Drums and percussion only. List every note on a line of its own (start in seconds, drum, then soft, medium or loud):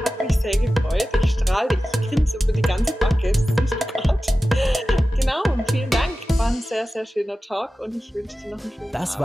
0.06 cross-stick medium
0.06 closed hi-hat medium
0.06 low woodblock medium
0.20 low woodblock medium
0.30 kick loud
0.53 closed hi-hat medium
0.67 mid tom medium
0.76 kick loud
0.76 cross-stick medium
0.91 closed hi-hat soft
1.00 closed hi-hat medium
1.00 low woodblock medium
1.14 cross-stick medium
1.23 kick loud
1.47 closed hi-hat medium
1.70 kick loud
1.70 cross-stick medium
1.84 low woodblock soft
1.94 cross-stick medium
1.94 closed hi-hat medium
1.94 mid tom medium
2.17 kick loud
2.41 closed hi-hat medium
2.55 mid tom medium
2.64 kick loud
2.64 cross-stick loud
2.78 closed hi-hat soft
2.87 closed hi-hat medium
2.87 low woodblock medium
3.01 cross-stick medium
3.11 kick loud
3.34 closed hi-hat medium
3.34 mid tom medium
3.48 mid tom medium
3.58 kick loud
3.58 cross-stick medium
3.72 cross-stick medium
3.81 cross-stick medium
3.81 closed hi-hat medium
3.81 low woodblock medium
3.95 low woodblock medium
4.05 kick loud
4.28 closed hi-hat medium
4.28 low woodblock soft
4.42 closed hi-hat soft
4.42 mid tom medium
4.51 kick loud
4.51 cross-stick loud
4.65 closed hi-hat soft
4.75 closed hi-hat medium
4.75 low woodblock medium
4.89 cross-stick medium
4.98 kick loud
5.22 closed hi-hat medium
5.45 kick loud
5.45 cross-stick medium
5.59 low woodblock soft
5.69 cross-stick medium
5.69 closed hi-hat medium
5.69 mid tom medium
5.92 kick loud
5.92 snare medium
6.29 kick loud
6.29 crash medium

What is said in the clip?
Hat mich sehr gefreut. Ich strahle, ich grinse über die ganze Backe, das siehst du gerade. Genau, und vielen Dank. War ein sehr, sehr schöner Talk und ich wünsche dir noch einen schönen Das Abend.